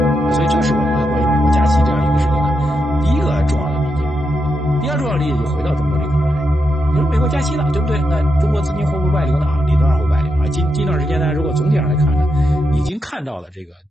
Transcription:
Already playing: D2 D3 A3 D4 B4 G#5
4.33 D2 D3

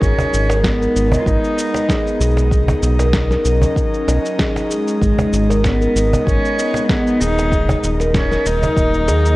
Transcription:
Already playing: D#4 D#5
0.01 G#1 G#3 C#4 G#4, kick, shaker
0.18 cajon bass, shaker
0.33 G#1, shaker
0.50 A#4, cajon slap, shaker
0.58 B3
0.64 B3, kick, snare, shaker
0.81 A#4, shaker
0.96 G#1, shaker
1.12 D#5, cajon bass, shaker
1.20 F4
1.26 G#1 D#4, kick, shaker
1.44 shaker
1.58 D#5, shaker
1.74 cajon slap, shaker
1.89 G#4, kick, snare, shaker
2.07 shaker
2.20 B1 G#4, shaker
2.37 cajon slap, shaker
2.51 F#3 G#4, kick, shaker
2.68 cajon bass, shaker
2.82 B1 C#4, shaker
2.99 A#4, cajon slap, shaker
3.14 kick, snare, shaker
3.31 A#4, snare, shaker
3.45 B1, shaker
3.62 D#5, cajon bass, shaker
3.77 kick, shaker
3.94 shaker
4.08 B1 D#5, cajon slap, shaker
4.26 shaker
4.39 G#4, kick, snare, shaker
4.56 cajon slap, shaker
4.70 G#3 G#4, shaker
4.88 shaker
5.01 G#1 G#3, kick, shaker
5.19 cajon bass, shaker
5.33 G#1, shaker
5.50 A#4, cajon slap, shaker
5.64 B3, kick, snare, shaker
5.81 A#4, shaker
5.95 G#1, shaker
6.13 D#5, cajon bass, shaker
6.27 G#1 C#4, kick, shaker
6.45 shaker
6.58 D#5, shaker
6.74 cajon slap, shaker
6.89 B3 G#4, kick, snare, shaker
7.07 shaker
7.20 D#1 D#4 G#4, shaker
7.38 cajon slap, shaker
7.51 F#3 G#4, kick, shaker
7.69 cajon bass, shaker
7.73 A#4
7.83 D#1, shaker
8.00 A#4, cajon slap, shaker
8.09 A#3
8.14 C#4, kick, snare, shaker
8.31 A#4, snare, shaker
8.45 D#1 D#4, shaker
8.62 D#5, cajon bass, shaker
8.77 D#1, kick, shaker
8.94 shaker
9.08 D#2 G#4, cajon slap, shaker
9.26 shaker

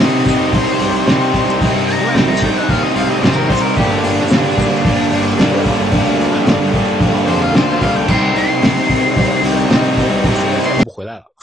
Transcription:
Already playing: C3 G3 C4
0.00 C3 G3 C4 D#4 G4 C5 D#5, snare
0.26 C3 G3 C4 D#4 G4 C5 D#5, kick, open hi-hat
0.53 C2 C3 G3 C4 D#4 G4 C5, kick, open hi-hat
0.79 C2 C3 G3 C4 D#4 G4 C5 D#5, open hi-hat
1.06 C3 G3 C4 D#4 G4 C5 D#5, snare, open hi-hat
1.33 C3 G3 C4 D#4 G4 C5 D#5, kick, open hi-hat
1.47 C2
1.60 C3 G3 C4 D#4 G4 C5 D#5, kick, open hi-hat
1.74 G2
1.87 D#4 G4 C5 D#5 A#5, open hi-hat
2.14 C2 C3 G3 C4 D#4 G4 C5 D#5 G5, snare, open hi-hat
2.28 C2 A#5
2.41 C3 G3 C4 D#4 G4 C5 D#5 G5, kick, open hi-hat
2.57 F#5
2.68 D#2 C3 G3 C4 D#4 G4 C5 D#5 F5, kick, open hi-hat
2.83 D#5
2.94 C2 C3 G3 C4 D#4 G4 C5 D#5 F5, open hi-hat
3.10 D#5
3.20 G#1 C3 G3 C4 D#4 G4 C5 D#5, snare, open hi-hat
3.35 A#4
3.48 C3 G3 C4 D#4 G4 C5 D#5, kick, open hi-hat
3.61 A#4
3.76 G1 G2 D3 G3 A#3 D4 G4 A#4 D5, kick, open hi-hat
4.02 G1 D4 G4 A#4 D5, open hi-hat
4.19 snare
4.30 G2 D3 G3 A#3 D4 G4 A#4 D5, snare, open hi-hat
4.56 G2 D3 G3 A#3 D4 G4 D5, kick, open hi-hat
4.83 G1 G2 D3 G3 A#3 D4 G4 A#4 D5, kick, open hi-hat
5.11 G1 G2 D3 G3 D4 G4 A#4 D5, open hi-hat
5.38 G2 D3 G3 A#3 D4 G4 A#4 D5, snare, open hi-hat
5.65 G2 D3 G3 A#3 D4 G4 A#4 D5, kick, open hi-hat
5.80 G1
5.91 G2 D3 G3 A#3 D4 G4 A#4 D5, kick, open hi-hat
6.06 D2
6.18 D4 G4 A#4 D5, open hi-hat
6.34 snare
6.45 G1 G2 D3 G3 A#3 D4 G4 A#4 D5, snare, open hi-hat
6.60 G1
6.72 G2 D3 G3 A#3 D4 G4 A#4 D5, kick, open hi-hat
6.99 A#1 G2 D3 G3 A#3 D4 G4 A#4 D5, kick, open hi-hat
7.26 F2 G2 D3 G3 D4 G4 A#4 C5 D5, open hi-hat
7.41 F5
7.54 D2 G2 D3 G3 A#3 D4 G4 A#4 C5 D5, snare, open hi-hat
7.80 C2 G2 D3 G3 A#3 D4 G4 D5 F5, kick, open hi-hat
7.96 G5
8.07 C2 C3 G3 C4 D#4 G4 C5 D#5 C6, kick, crash
8.34 C2 D#4 G4 C5 D5 C6, open hi-hat
8.61 C3 G3 C4 D#4 G4 D#5, snare, open hi-hat
8.77 snare
8.88 C3 G3 C4 D#4 G4 C5 D#5, kick, open hi-hat
9.15 C2 C3 G3 C4 D#4 G4 C5 D#5, kick, open hi-hat
9.42 C2 C3 G3 C4 D#4 G4 C5 D#5, open hi-hat
9.69 C3 G3 C4 D#4 G4 C5 D#5, snare, open hi-hat
9.97 C3 G3 C4 D#4 G4 C5 D#5, kick, open hi-hat
10.10 C2
10.23 C3 G3 C4 D#4 G4 C5 D#5, kick, open hi-hat
10.37 G2
10.51 D#4 G4 C5 D#5, open hi-hat
10.66 C6
10.77 C2 C3 G3 C4 D#4 G4 C5 D#5, snare, open hi-hat

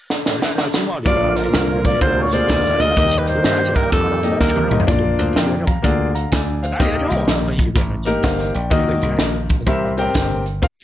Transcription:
0.10 snare
0.26 snare
0.42 snare
0.58 snare
0.74 snare
1.05 A#1 A#2 D3 F3 A#3 D4 F4 D5, kick, closed hi-hat
1.37 A#4, closed hi-hat
1.54 C2, snare, closed hi-hat
1.85 D5, kick, closed hi-hat
2.01 D2 C3 D3 G#3 A#3 F4 G#4 C5 D5, kick, closed hi-hat
2.08 D3
2.23 C#5
2.32 A#3 F4 G#4 C5 D5, closed hi-hat
2.49 D#2, kick, snare, closed hi-hat
2.65 snare
2.80 D2 A#3 F4 G#4 D5 D#5, closed hi-hat
2.97 D#2 D#3 G3 A#3 D#4 G4 D#5, kick, closed hi-hat
3.19 B4
3.27 C5, closed hi-hat
3.44 G2, snare, closed hi-hat
3.75 A#4, kick, closed hi-hat
3.92 F2 A4, kick, closed hi-hat
4.23 A#3 D#4 G4 D#5, closed hi-hat
4.40 D#2 A#4, kick, snare
4.56 high tom
4.71 C2 A#3 D#4 G4 D#5, mid tom
4.80 floor tom
4.87 A#1 A#2 A#3 D4 F4 D5, kick, closed hi-hat
5.19 D2 C5 F5, closed hi-hat
5.36 F2 D5 G5, snare, closed hi-hat
5.67 F5 A#5, kick, closed hi-hat
5.82 D2 D3 A#3 F4 G#4 D5, kick, closed hi-hat
6.15 F5 A#5, closed hi-hat
6.32 D2 D5 G#5, kick, snare, closed hi-hat
6.63 C5 F5, closed hi-hat
6.79 D#2 D#3 A#3 D#4 G4 D#5, kick, closed hi-hat
7.11 C2, closed hi-hat
7.28 A#1, snare, closed hi-hat
7.58 kick, closed hi-hat
7.76 A1, kick, closed hi-hat
8.05 A#3 D#4 G4 A#4, closed hi-hat
8.23 G1 F5, kick, snare, closed hi-hat
8.39 snare
8.55 A#1 D5 G5, closed hi-hat
8.70 D#2 D#3 A#3 D#4 F#4 D#5, kick, closed hi-hat
9.02 C2, closed hi-hat
9.19 A#1, snare, closed hi-hat
9.50 kick, closed hi-hat
9.66 C2 C3 C4 G4 A#4 E5, kick, closed hi-hat
9.97 C4 G4 A#4 G5, closed hi-hat
10.14 G1, kick, snare, closed hi-hat
10.46 closed hi-hat
10.62 F1 C4 F4 A#4 F5, kick, closed hi-hat

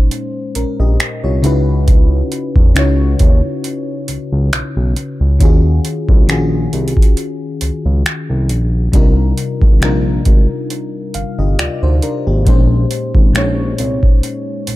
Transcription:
Already playing: A#2 G#3 C#4 D#4 C5
0.11 closed hi-hat
0.55 A#1 C#4 A#4, closed hi-hat
0.79 A#1 G4 D#5
1.00 finger snap, closed hi-hat
1.24 C2 F4 C#5
1.42 C#2 C#3 C#4 D#4 E4 F#4, closed hi-hat
1.46 B4
1.88 kick, closed hi-hat
2.32 closed hi-hat
2.56 E2, kick
2.75 C#2 C#3 C#4 D#4 E4 F#4, finger snap, closed hi-hat
2.79 C#5
3.19 D#2, kick, closed hi-hat
3.64 closed hi-hat
4.08 C#2, closed hi-hat
4.32 C#2
4.52 B1, finger snap, closed hi-hat
4.76 B1
4.96 closed hi-hat
5.20 C#2
5.39 D#2 D#3 C#4 F4 F#4, kick, closed hi-hat
5.43 G#4
5.85 closed hi-hat
6.09 C2, kick
6.27 A#1 D#3 C#4 F4 F#4, finger snap, closed hi-hat
6.32 G#4
6.73 C2, closed hi-hat
6.88 closed hi-hat
6.97 kick
7.02 closed hi-hat
7.17 closed hi-hat
7.61 C#2, closed hi-hat
7.85 C#2
8.06 finger snap, closed hi-hat
8.29 C2
8.49 A#1, closed hi-hat
8.92 C2 C3 G3 D4 D#4 F4, kick, closed hi-hat
8.96 A#4
9.38 closed hi-hat
9.62 G#1, kick
9.80 A#1 C3 G3 D4 D#4 F4, finger snap, closed hi-hat
9.84 A#4
10.25 G#1, kick, closed hi-hat
10.70 closed hi-hat
11.14 G1 F5, closed hi-hat
11.38 G1 G4 D#5
11.59 D2 F4 D5, finger snap, closed hi-hat
11.83 D2 D#4 C5
12.02 D4 A#4, closed hi-hat
12.27 G#1 A#3 G4
12.45 A#1 A#2 G#3 C#4 D#4, kick, closed hi-hat
12.49 C5
12.91 closed hi-hat
13.15 G#1, kick
13.33 A#1 A#2 G#3 C#4 D#4, finger snap, closed hi-hat
13.38 C#5
13.78 C2, closed hi-hat
14.03 kick
14.23 closed hi-hat
14.67 A#1, closed hi-hat

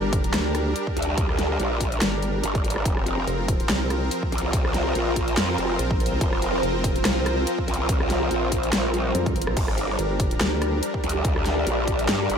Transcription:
Already playing: G1 G3 D4 G4 A#4
0.13 kick, closed hi-hat
0.24 closed hi-hat
0.34 D2, cross-stick, snare, closed hi-hat
0.55 cross-stick, closed hi-hat
0.76 closed hi-hat
0.87 kick
0.97 D2, closed hi-hat
1.02 closed hi-hat
1.18 kick, closed hi-hat
1.29 cross-stick
1.39 snare, closed hi-hat
1.60 A#1, closed hi-hat
1.81 kick, closed hi-hat
1.92 closed hi-hat
2.01 G1, snare, closed hi-hat
2.22 closed hi-hat
2.44 G1, closed hi-hat
2.55 kick, closed hi-hat
2.64 closed hi-hat
2.70 closed hi-hat
2.76 cross-stick
2.85 F1 F3 C4 F4 A#4, kick, closed hi-hat
2.97 cross-stick
3.06 C5, closed hi-hat
3.27 F1, closed hi-hat
3.48 kick, closed hi-hat
3.60 closed hi-hat
3.69 C2, cross-stick, snare, closed hi-hat
3.90 cross-stick, closed hi-hat
4.11 closed hi-hat
4.23 kick
4.32 C2, closed hi-hat
4.38 closed hi-hat
4.53 kick, closed hi-hat
4.65 cross-stick
4.74 snare, closed hi-hat
4.95 A#1, closed hi-hat
5.16 kick, closed hi-hat
5.28 closed hi-hat
5.37 F2, snare, closed hi-hat
5.58 F1, closed hi-hat
5.79 A#1, closed hi-hat
5.91 kick
6.00 closed hi-hat
6.06 closed hi-hat
6.12 C2
6.21 F1, kick, closed hi-hat
6.33 cross-stick
6.42 closed hi-hat
6.63 F1, closed hi-hat
6.84 kick, closed hi-hat
6.96 closed hi-hat
7.05 C2, cross-stick, snare, closed hi-hat
7.26 cross-stick, closed hi-hat
7.47 closed hi-hat
7.58 kick
7.68 C2, closed hi-hat
7.74 closed hi-hat
7.89 kick, closed hi-hat
8.00 cross-stick
8.10 snare, closed hi-hat
8.31 A#1, closed hi-hat
8.52 kick, closed hi-hat
8.63 closed hi-hat
8.73 A#1, snare, closed hi-hat, swell
8.94 closed hi-hat
9.15 F2, closed hi-hat
9.26 kick, closed hi-hat
9.36 G1, closed hi-hat
9.42 closed hi-hat
9.47 A#1, cross-stick
9.57 G1 G3 D4 G4 A#4 D5, kick, closed hi-hat, crash
9.68 cross-stick
9.78 closed hi-hat
9.99 G1, closed hi-hat
10.20 kick, closed hi-hat
10.31 closed hi-hat
10.41 D2, cross-stick, snare, closed hi-hat
10.62 cross-stick, closed hi-hat
10.83 closed hi-hat
10.94 kick
11.04 D2, closed hi-hat
11.09 closed hi-hat
11.25 kick, closed hi-hat
11.36 cross-stick
11.46 snare, closed hi-hat
11.67 A#1, closed hi-hat
11.88 kick, closed hi-hat
11.99 closed hi-hat
12.09 G2, snare, closed hi-hat
12.30 G1, closed hi-hat

